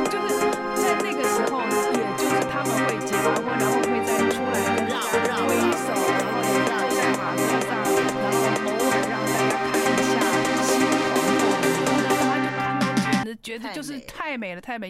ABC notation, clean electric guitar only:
X:1
M:4/4
L:1/16
Q:1/4=127
K:Cm
V:1 name="Clean electric guitar"
[A,CFA]2 z [A,CFA]4 [A,CFA]2 z [A,CFA]2 z [A,CFc]2 z | [C,G,CEG]2 z [C,G,CEG]4 [C,G,CEG]2 z [C,G,CEG]2 z [C,G,CEc]2 z | [G,,G,B,DG]2 z [G,,G,B,DG]4 [G,,G,B,DG]2 z2 [G,,G,B,DG]2 [G,,G,B,DF]3 | [C,G,CEG]2 z [C,G,CEG]4 [C,G,CEG] [C,G,CEG]2 z [C,G,CEG]4 [C,G,CEG] |
[C,G,CEG]2 z [C,G,CEG]4 [C,G,CEG] [C,G,CEG]2 z [C,G,CEG]4 [C,G,CEG] | [C,G,CEG]2 z [C,G,CEG] [C,G,CEG]2 z [C,G,CEG] [C,G,CEG]2 z [C,G,CEG] [C,G,CEG]2 z [C,G,CEG] | [C,G,CDG]2 [C,G,CDG]2 [C,G,CDG]2 [C,G,CDG]2 [C,G,CDG]2 [C,G,CDG]2 [C,G,CDG]2 [C,G,CDG]2 |]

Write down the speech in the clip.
就是。在那个时候，也就是他们会结完婚，然后会再出来跟大家挥手，然后也是坐在马车上，然后偶尔让大家看一下新皇后的脸。那大家就看到，觉得觉得就是太美了，太美。